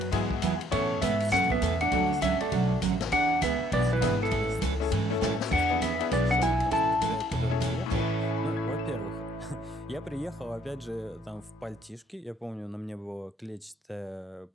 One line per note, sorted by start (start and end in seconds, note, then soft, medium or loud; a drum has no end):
0.00 0.11 F#2 medium
0.00 ride soft
0.11 0.41 G#2 medium
0.11 0.32 E3 medium
0.11 0.32 F#3 medium
0.11 0.57 G#3 medium
0.11 0.57 B3 medium
0.11 0.32 B3 medium
0.11 0.57 E4 medium
0.11 0.33 E4 medium
0.11 0.57 F#4 medium
0.11 0.33 G#4 medium
0.11 0.57 G#4 medium
0.11 kick soft
0.11 ride medium
0.31 kick medium
0.42 0.71 E2 medium
0.42 0.53 E3 medium
0.42 0.53 F#3 medium
0.42 0.53 B3 medium
0.42 0.54 E4 medium
0.42 0.54 G#4 medium
0.42 kick soft
0.42 hi-hat pedal medium
0.42 ride medium
0.61 ride soft
0.71 1.01 A2 medium
0.71 0.92 B2 medium
0.71 1.55 E3 medium
0.71 0.92 E3 medium
0.71 0.92 A3 medium
0.71 1.55 B3 medium
0.71 1.55 C#4 medium
0.71 0.92 C#4 medium
0.71 1.55 E4 medium
0.71 0.92 A4 medium
0.71 1.56 A4 medium
0.71 1.03 C#5 medium
0.71 kick soft
0.71 ride medium
1.01 1.31 G#2 medium
1.01 1.13 B2 medium
1.01 1.13 E3 medium
1.01 1.13 A3 medium
1.01 1.30 B3 medium
1.01 1.13 C#4 medium
1.01 1.13 A4 medium
1.01 1.32 E5 medium
1.01 kick soft
1.01 hi-hat pedal medium
1.01 ride medium
1.20 ride soft
1.32 1.61 F#2 medium
1.32 1.52 B2 medium
1.32 1.52 E3 medium
1.32 1.52 A3 medium
1.32 1.53 C#4 medium
1.32 1.53 A4 medium
1.32 1.51 F#5 medium
1.32 kick soft
1.32 snare soft
1.32 ride medium
1.50 1.79 B3 medium
1.50 1.82 E5 loud
1.50 kick medium
1.61 1.91 E2 loud
1.61 1.73 B2 medium
1.61 1.73 E3 medium
1.61 1.73 A3 medium
1.61 1.73 C#4 medium
1.61 1.73 A4 medium
1.61 kick soft
1.61 hi-hat pedal medium
1.61 ride medium
1.81 2.20 D4 medium
1.81 2.22 F#5 loud
1.81 ride soft
1.92 2.21 D2 medium
1.92 2.12 D3 medium
1.92 2.12 F#3 medium
1.92 2.75 A3 medium
1.92 2.13 A3 medium
1.92 2.13 C#4 medium
1.92 2.75 D4 medium
1.92 2.75 F#4 medium
1.92 2.13 F#4 medium
1.92 2.76 A4 medium
1.92 kick soft
1.92 ride medium
2.21 2.39 C#2 medium
2.21 2.33 D3 medium
2.21 2.33 F#3 medium
2.21 2.33 A3 medium
2.21 2.33 C#4 medium
2.21 2.33 F#4 medium
2.21 2.41 E5 medium
2.21 kick soft
2.21 hi-hat pedal medium
2.21 ride medium
2.40 2.80 A3 medium
2.40 2.79 D5 medium
2.40 muted upright bass stroke soft
2.40 ride soft
2.52 2.81 B1 medium
2.52 2.72 D3 medium
2.52 2.72 F#3 medium
2.52 2.72 A3 medium
2.52 2.72 C#4 medium
2.52 2.72 F#4 medium
2.52 kick soft
2.52 ride medium
2.82 3.11 A1 medium
2.82 2.93 D3 medium
2.82 2.93 F#3 medium
2.82 2.93 A3 medium
2.82 2.94 C#4 medium
2.82 2.94 F#4 medium
2.82 kick soft
2.82 hi-hat pedal medium
2.82 ride medium
3.00 snare medium
3.00 ride soft
3.12 3.41 E2 medium
3.12 3.32 E3 medium
3.12 3.32 B3 medium
3.12 3.33 D4 medium
3.12 3.33 G#4 medium
3.12 3.43 F#5 loud
3.12 kick soft
3.12 ride medium
3.41 3.59 C#2 medium
3.41 3.53 E3 medium
3.41 3.53 B3 medium
3.41 3.53 D4 medium
3.41 3.53 G#4 medium
3.41 3.73 E5 loud
3.41 kick soft
3.41 hi-hat pedal medium
3.41 ride medium
3.61 muted upright bass stroke soft
3.72 4.01 B1 medium
3.72 3.92 E3 medium
3.72 3.92 B3 medium
3.72 3.92 D4 medium
3.72 3.92 G#4 medium
3.72 3.92 D5 medium
3.72 kick soft
3.72 ride medium
3.93 4.20 E3 medium
3.93 4.22 B4 medium
4.01 4.31 G#1 medium
4.01 4.13 E3 medium
4.01 4.31 B3 medium
4.01 4.13 B3 medium
4.01 4.32 D4 medium
4.01 4.13 D4 medium
4.01 4.32 E4 medium
4.01 4.32 G#4 medium
4.01 4.14 G#4 medium
4.01 4.32 B4 medium
4.01 kick soft
4.01 hi-hat pedal medium
4.01 ride medium
4.22 5.37 E3 medium
4.22 5.38 A4 medium
4.31 4.61 A1 medium
4.31 4.51 E3 medium
4.31 4.52 G#3 medium
4.31 4.52 C#4 medium
4.31 4.52 E4 medium
4.31 4.52 A4 medium
4.31 kick soft
4.31 ride medium
4.61 4.91 C#2 medium
4.61 4.73 E3 medium
4.61 4.73 G#3 medium
4.61 4.73 C#4 medium
4.61 4.73 E4 medium
4.61 4.73 A4 medium
4.61 kick soft
4.61 hi-hat pedal medium
4.61 ride medium
4.80 4.90 A3 medium
4.80 4.90 C#4 medium
4.80 4.91 E4 medium
4.80 4.91 G#4 medium
4.80 4.91 A4 medium
4.91 5.21 G#2 medium
4.91 5.11 E3 medium
4.91 5.12 G#3 medium
4.91 5.12 C#4 medium
4.91 5.12 E4 medium
4.91 5.12 A4 medium
4.91 kick soft
4.91 ride medium
5.10 5.49 A3 medium
5.10 5.49 C#4 medium
5.10 5.50 E4 medium
5.10 5.50 A4 medium
5.21 5.51 A2 medium
5.21 5.32 E3 medium
5.21 5.33 G#3 medium
5.21 5.33 C#4 medium
5.21 5.33 E4 medium
5.21 5.33 A4 medium
5.21 snare soft
5.21 hi-hat pedal medium
5.40 snare medium
5.52 6.00 E2 medium
5.52 5.72 E3 medium
5.52 5.72 B3 medium
5.52 5.72 D4 medium
5.52 5.72 G#4 medium
5.52 5.83 F#5 loud
5.52 kick medium
5.52 crash medium
5.70 5.80 B3 medium
5.70 5.80 D4 medium
5.70 5.81 E4 medium
5.70 5.81 G#4 medium
5.70 5.81 B4 medium
5.81 5.93 E3 medium
5.81 5.93 B3 medium
5.81 5.93 D4 medium
5.81 5.93 G#4 medium
5.81 6.13 E5 medium
5.81 kick soft
5.81 hi-hat pedal medium
5.81 ride medium
5.99 6.39 B3 medium
5.99 6.39 D4 medium
5.99 6.39 E4 medium
5.99 6.40 G#4 medium
5.99 6.40 B4 medium
5.99 ride soft
6.11 6.59 B1 loud
6.11 6.32 E3 medium
6.11 6.32 B3 medium
6.11 6.32 D4 medium
6.11 6.32 G#4 medium
6.11 6.31 D5 medium
6.11 kick soft
6.11 ride medium
6.31 6.42 D4 medium
6.31 6.42 F#5 medium
6.41 6.53 E3 medium
6.41 6.53 B3 medium
6.41 6.53 D4 medium
6.41 6.70 E4 medium
6.41 6.53 G#4 medium
6.41 6.73 G#5 medium
6.41 kick soft
6.41 hi-hat pedal medium
6.41 ride medium
6.60 ride soft
6.71 7.19 A1 medium
6.71 6.91 E3 medium
6.71 6.91 G#3 medium
6.71 6.92 C#4 medium
6.71 6.92 E4 medium
6.71 6.92 A4 medium
6.71 7.58 A5 loud
6.71 kick soft
6.71 ride medium
7.01 7.13 E3 medium
7.01 7.13 G#3 medium
7.01 7.13 C#4 medium
7.01 7.13 E4 medium
7.01 7.13 A4 medium
7.01 kick soft
7.01 hi-hat pedal medium
7.01 ride medium
7.20 ride soft
7.31 7.79 E1 medium
7.31 7.52 E3 medium
7.31 7.52 G#3 medium
7.31 7.52 C#4 medium
7.31 7.52 E4 medium
7.31 7.52 A4 medium
7.31 kick soft
7.31 ride medium
7.50 7.89 A3 medium
7.50 7.89 C#4 medium
7.50 7.89 E4 medium
7.50 7.90 G#4 medium
7.50 7.90 A4 medium
7.60 7.72 E3 medium
7.60 7.72 G#3 medium
7.60 7.73 C#4 medium
7.60 7.73 E4 medium
7.60 7.72 A4 medium
7.60 kick soft
7.60 hi-hat pedal soft
7.60 ride medium
7.86 11.79 A2 medium
7.86 11.80 E3 medium
7.90 11.78 A1 medium
7.90 11.81 A2 medium
7.90 11.81 E3 medium
7.90 11.82 C#4 medium
7.90 11.82 E4 medium
7.90 11.82 A4 medium
7.90 kick medium
7.90 crash medium
7.98 11.85 B4 medium
8.22 11.78 E5 soft
8.29 11.82 G#5 soft
8.38 11.86 B5 soft
8.47 11.90 E6 soft
8.57 11.95 G#6 soft
8.68 12.01 B6 soft
8.79 12.07 E7 soft